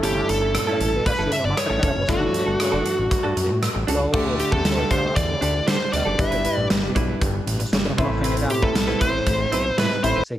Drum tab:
CC |----------------|----------------|x---------------|----------------|
HH |x-x-x-x-x-x-x-x-|x-x-x-x-x-x-x-x-|--x-x-x-x-x-x-x-|xxx-x-x-x-xxx-x-|
SD |----r-------r---|----r-------r---|----o-------o---|----o-------o---|
BD |--------o-----o-|o-------o-------|o--o--o-o-------|o-----o-o-----o-|

CC |----------------|
HH |xxx-x-x-x-x-x-x-|
SD |----o-------o---|
BD |---o--o-o-------|